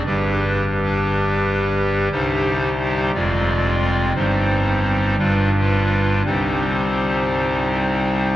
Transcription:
pipe organ
0.06 G1 G2 G3 D4 G4 B4
2.12 C2 C3 G3 D#4 G4 C5
3.14 F1 F2 G#3 C4 F4 D5
4.16 G1 G2 G3 C4 D#4 C5
5.19 G1 G2 G3 D4 F4 B4
6.26 C2 C3 G3 C4 D#4 C5

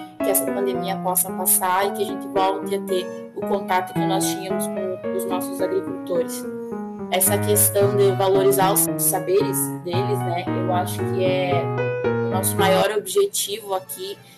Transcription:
grand piano
0.20 C#4 E5
0.48 B3
0.74 F3 F5
1.28 G#3
1.82 A3 F#5
2.09 C#4
2.36 D#4 A#4
2.62 G3
2.89 A#3 C#5
3.42 G#3 D#5
3.69 F#5
3.96 E3 G#5
4.23 F#5
4.50 G#3 E5
4.77 D#5
5.04 A#3 C#5
5.31 C#4
5.59 D#4 A#4
5.87 C#4
6.15 B3
6.43 A#3
6.72 G#3
6.99 G3
7.26 G#2 D#5
7.54 C#5
7.81 B2 D#5
8.08 F#5
8.34 C#3 E5
8.61 E3
8.87 D#3 D#5
9.14 C#5
9.40 C#3 A#5
9.93 B2 G#5
10.20 F#5
10.47 A#2 D#4
10.73 G#2
10.99 A#2 F#4
11.25 C#3
11.51 B2 G#4
11.78 B4
12.04 A#2 A#4
12.32 G#2
12.59 F3 G#4

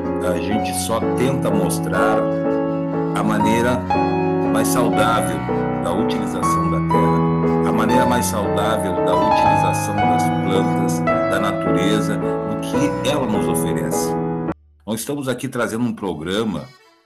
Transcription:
grand piano
Already playing: F2 F3 C#4 G#4 G#5
0.05 F3 C#4 G#4
0.51 F#2 F#5
1.02 E3 C#4 A4
1.50 E3 C#4 A4
1.94 E3 C#4 A4 C#5
2.45 E3 C#4 A4
2.93 E3 C#4 A4
3.40 F#2 A#5
3.90 E3 G#5
3.94 C#4 F#4
4.45 E3 C#4 F#4
4.93 B1 F#5
5.48 D#3 B3 A4
5.97 D#3 B3 A4
6.43 E2 C#6
6.90 E3 B3 G#4 B5
7.43 E3 B3 G#4
7.89 F#2 A5
8.44 D#3 D#4 A4
8.97 D#3 D#4 A4
9.13 B5
9.22 A5
9.31 G#5
9.39 A5
9.43 G#1 G#5
9.98 E3 B3 F#5
10.02 B4
10.55 E3 B3 B4
11.07 A1 E5
11.66 E3 C#4 A4
12.21 E3 C#4 A4
12.73 B1 B4
13.34 E3 B3 G#4
13.92 E3 B3 G#4
14.48 B1

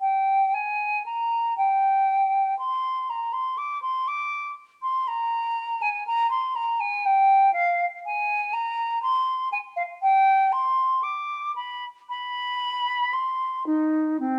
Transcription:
flute
0.00 G5
0.54 G#5
1.06 A#5
1.57 G5
2.58 C6
3.09 A#5
3.32 C6
3.57 D6
3.82 C6
4.07 D6
4.82 C6
5.07 A#5
5.81 G#5
6.07 A#5
6.30 C6
6.55 A#5
6.80 G#5
7.05 G5
7.53 F5
8.05 G#5
8.53 A#5
9.02 C6
9.52 G#5
9.76 F5
10.02 G5
10.52 C6
11.03 D6
11.55 B5
12.08 B5
13.13 C6
13.66 D#4
14.19 C4

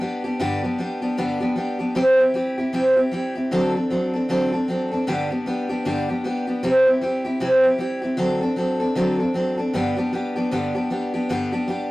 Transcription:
steel-string acoustic guitar
0.01 G3 B3 D4 G4
0.24 G3 B3 D4 G4
0.40 G2 D3 G3 B3 D4 G4
0.63 G3 B3 D4 G4
0.78 G3 B3 D4 G4
1.02 G3 B3 D4 G4
1.18 G2 D3 G3 B3 D4 G4
1.40 G3 B3 D4 G4
1.56 G3 B3 D4 G4
1.79 G3 B3 D4 G4
1.95 C3 G3 C4 E4 G4
2.18 C4 E4 G4
2.34 G3 C4 E4 G4
2.58 C4 E4 G4
2.73 C3 G3 C4 E4 G4
2.96 C4 E4 G4
3.12 G3 C4 E4 G4
3.35 C4 E4 G4
3.51 D3 F#3 C4 D4 A4
3.75 C4 D4 A4
3.90 F#3 C4 D4 A4
4.13 C4 D4 A4
4.29 D3 F#3 C4 D4 A4
4.52 C4 D4 A4
4.68 F#3 C4 D4 A4
4.92 C4 D4 A4
5.07 G2 D3 G3 B3 D4 G4
5.30 G3 B3 D4 G4
5.46 G3 B3 D4 G4
5.69 G3 B3 D4 G4
5.85 G2 D3 G3 B3 D4 G4
6.09 G3 B3 D4 G4
6.24 G3 B3 D4 G4
6.47 G3 B3 D4 G4
6.63 C3 G3 C4 E4 G4
6.86 C4 E4 G4
7.01 G3 C4 E4 G4
7.25 C4 E4 G4
7.40 C3 G3 C4 E4 G4
7.63 C4 E4 G4
7.78 G3 C4 E4 G4
8.02 C4 E4 G4
8.17 D3 F#3 C4 D4 A4
8.41 C4 D4 A4
8.56 F#3 C4 D4 A4
8.80 C4 D4 A4
8.95 D3 F#3 C4 D4 A4
9.19 C4 D4 A4
9.34 F#3 C4 D4 A4
9.58 C4 D4 A4
9.73 G2 D3 G3 B3 D4 G4
9.97 G3 B3 D4 G4
10.13 G3 B3 D4 G4
10.36 G3 B3 D4 G4
10.51 G2 D3 G3 B3 D4 G4
10.75 G3 B3 D4 G4
10.90 G3 B3 D4 G4
11.14 G3 B3 D4 G4
11.29 G2 D3 G3 B3 D4 G4
11.52 G3 B3 D4 G4
11.68 G3 B3 D4 G4

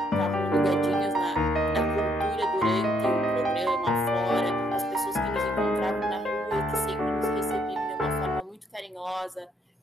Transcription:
grand piano
Already playing: A#5
0.12 G2 D5
0.33 G4
0.52 D3 A#3 D4
0.72 D5
0.93 G5
1.15 A#5
1.36 D#2 A#5
1.55 D#5
1.75 A#3 D#4 G4
1.98 D#5
2.20 G5
2.42 A#5
2.61 A2 C6
2.84 D#5
3.04 C4 D#4 G4
3.23 D#5
3.45 G5
3.67 C6
3.87 A#2 A#5
4.07 D5
4.29 A#3 D4 G4
4.50 D5
4.71 G5
4.95 A#5
5.15 C2 G#5
5.36 C5
5.57 G#3 D#4 G#4
5.79 C5
6.02 G#5
6.25 C5
6.51 D2 A5
6.73 A4
6.99 A3 D4 F#4
7.23 A4
7.51 F#5
7.76 A5
8.00 D2 A4
8.26 F#4

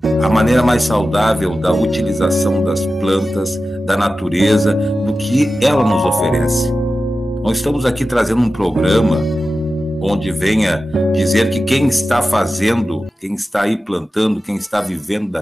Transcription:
tine electric piano
0.03 D#2 D#3 A#3 D#4 F#4 C#5
1.68 A#3 D#4 F#4 C#5
2.21 F#2 G#3 C#4 F#4 C#5
4.39 G#2 G#3 C#4 D#4 C#5
5.77 F5 C#6
5.91 C#5 A#5
6.04 C5 G#5
6.18 F#4 D#5
6.31 A#1 A#2 A#3 C4 F4 C5
8.75 D#2 D#3 A#3 D#4 F#4 C#5
10.94 F#2 G#3 C#4 F#4 C#5

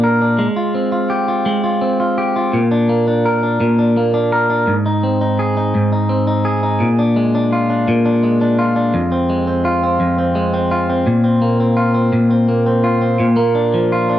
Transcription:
clean electric guitar
Already playing: A#2 A#3 D4
0.04 A#4
0.22 D4
0.39 G#3
0.56 F4
0.75 C4
0.92 F4
1.10 G4
1.28 F4
1.46 G#3
1.64 F4
1.82 C4
2.00 F4
2.18 G4
2.36 F4
2.53 A#2
2.71 D4
2.89 A#3
3.08 D4
3.25 A#4
3.43 D4
3.60 A#2
3.79 D4
3.97 A#3
4.14 D4
4.32 A#4
4.50 D4
4.67 G#2
4.86 D#4
5.03 C4
5.21 D#4
5.39 G#4
5.57 D#4
5.75 G#2
5.92 D#4
6.09 C4
6.27 D#4
6.45 G#4
6.63 D#4
6.80 A#2
6.99 D4
7.16 G#3
7.35 D4
7.53 F4
7.70 D4
7.88 A#2
8.06 D4
8.23 G#3
8.41 D4
8.59 F4
8.76 D4
8.94 F2
9.12 C4
9.30 G#3
9.47 C4
9.65 F4
9.83 C4
10.00 F2
10.18 C4
10.35 G#3
10.54 C4
10.71 F4
10.90 C4
11.07 A#2
11.24 C4
11.42 A#3
11.60 C4
11.77 F4
11.94 C4
12.13 A#2
12.31 C4
12.49 A#3
12.66 C4
12.84 F4
13.01 C4
13.20 A#2
13.36 A#3
13.55 D4
13.74 F3
13.92 F4
14.09 D4

